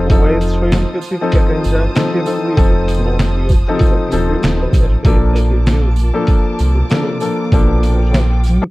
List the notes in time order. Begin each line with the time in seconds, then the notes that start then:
Already playing: F1 F4 C5 A5 D#6
0.10 F3 C4 D#4 A4, kick, closed hi-hat, sleigh bells
0.41 closed hi-hat, shaker, sleigh bells
0.72 snare, closed hi-hat, sleigh bells
1.01 shaker, sleigh bells
1.21 F3 C4 D#4 A4
1.32 kick, closed hi-hat, sleigh bells
1.64 G1, shaker, sleigh bells
1.95 F3 C4 D#4 A4, snare, closed hi-hat, sleigh bells
2.26 F3 C4 D#4 A4, shaker, sleigh bells
2.57 F1 F3 C4 D#4 A4, kick, closed hi-hat, sleigh bells
2.88 closed hi-hat, shaker, sleigh bells
3.19 snare, closed hi-hat, sleigh bells
3.49 kick, shaker, sleigh bells
3.68 F3 C4 D#4 A4
3.79 kick, closed hi-hat, sleigh bells
4.11 D#1 F3 C4 D#4 A4, shaker, sleigh bells
4.43 D#1, snare, closed hi-hat, sleigh bells
4.73 A1, kick, closed hi-hat, shaker, sleigh bells
5.04 A#1 F3 A#3 D4 F4 A4 A5 D6, kick, closed hi-hat, sleigh bells
5.36 closed hi-hat, shaker, sleigh bells
5.66 snare, closed hi-hat, sleigh bells
5.96 shaker, sleigh bells
6.14 F3 A#3 D4 A4
6.27 kick, closed hi-hat, sleigh bells
6.59 C2, shaker, sleigh bells
6.89 F3 A#3 D4 A4, snare, closed hi-hat, sleigh bells
7.20 F3 A#3 D4 A4, shaker, sleigh bells
7.52 A#1 F3 A#3 D4 A4 G5, kick, closed hi-hat, sleigh bells
7.83 closed hi-hat, shaker, sleigh bells
8.14 snare, closed hi-hat, sleigh bells
8.44 shaker, sleigh bells